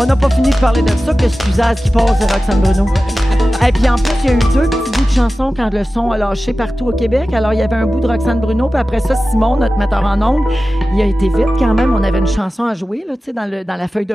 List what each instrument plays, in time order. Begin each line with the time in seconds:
Already playing: ambient pad D4 G4 F#5
0.00 ambient pad B4, closed hi-hat, shaker
0.09 sub bass C2, kick, shaker
0.22 cross-stick, closed hi-hat, shaker
0.28 ambient pad E5, synth pluck E5, closed hi-hat
0.44 sub bass G1, synth pluck E5, closed hi-hat, shaker
0.53 clap, shaker
0.66 shaker
0.75 sub bass C2, synth stab B3 D4 E4, closed hi-hat
0.88 kick, clap, closed hi-hat, shaker
0.97 shaker
1.11 sub bass C2, shaker
1.19 synth stab B3 D4 E4, kick, cross-stick, closed hi-hat
1.33 closed hi-hat, shaker
1.41 sub bass C2, clap, closed hi-hat, shaker
1.55 kick, shaker
1.63 closed hi-hat
1.77 closed hi-hat, shaker
1.85 sub bass G1, ambient pad E4, kick, shaker
1.99 cross-stick, closed hi-hat, shaker
2.07 synth pluck G5, closed hi-hat
2.21 sub bass E1, synth pluck A5, closed hi-hat, shaker
2.29 clap, shaker
2.43 shaker
2.50 sub bass G1, synth stab B3 E4 A4, ambient pad G5, closed hi-hat
2.65 synth pluck G5, kick, closed hi-hat, shaker
2.73 synth pluck G5, shaker
2.87 sub bass G1, synth pluck B5, shaker
2.96 kick, cross-stick, closed hi-hat
3.09 closed hi-hat, shaker
3.18 sub bass G1, clap, closed hi-hat, shaker
3.31 synth pluck B5, shaker
3.40 synth stab B3 E4 A4, closed hi-hat
3.53 closed hi-hat, shaker
3.62 sub bass G1, kick, shaker
3.75 cross-stick, closed hi-hat, shaker
3.84 closed hi-hat
3.97 sub bass E1, closed hi-hat, shaker
4.06 clap, shaker
4.19 closed hi-hat, shaker
4.28 sub bass G1, synth stab B3 E4 A4, kick, closed hi-hat
4.41 synth pluck D6, kick, clap, closed hi-hat, shaker
4.50 shaker
4.63 sub bass G1, shaker
4.72 synth stab B3 E4 A4, synth pluck D6, cross-stick, closed hi-hat
4.85 closed hi-hat, shaker
4.94 sub bass G1, clap, closed hi-hat, shaker
5.08 shaker
5.16 closed hi-hat
5.30 closed hi-hat, shaker
5.38 sub bass E1, ambient pad D4, analog synth pad B5
5.52 cross-stick
5.60 ambient pad G4, synth pluck G5
5.66 ambient pad F#5
5.74 synth pluck A5
6.04 synth stab F#4 G4 D5
6.48 cross-stick
6.62 synth pluck E5
6.93 sub bass C2, synth stab E4 B4 D5
7.14 ambient pad B4
7.28 ambient pad E5, cross-stick
7.37 synth pluck E5
7.51 synth pluck E5
7.81 synth stab E4 B4 D5
8.25 synth stab E4 B4 D5, cross-stick
8.91 sub bass G1, ambient pad E4
9.05 cross-stick
9.13 synth pluck G5
9.27 synth pluck A5
9.33 ambient pad G5
9.57 synth stab E4 A4 B4
9.71 synth pluck G5
9.80 synth pluck G5
9.93 synth pluck B5
10.02 cross-stick
10.37 synth pluck B5
10.46 synth stab E4 A4 B4
10.81 cross-stick
11.34 synth stab E4 A4 B4
11.47 synth pluck D6
11.78 synth stab E4 A4 B4, synth pluck D6, cross-stick
12.13 synth stab E4 A4 B4
12.22 synth stab E4 A4 D5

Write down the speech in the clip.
on n'a pas fini de parler de ça, que ce puisage qui passe, c'est Roxane Bruno. Et puis en plus, il y a eu deux petits bouts de chansons quand le son a lâché partout au Québec. Alors, il y avait un bout de Roxane Bruno, puis après ça, Simon, notre metteur en ondes, il a été vite quand même. On avait une chanson à jouer là, tu sais, dans, le, dans la feuille de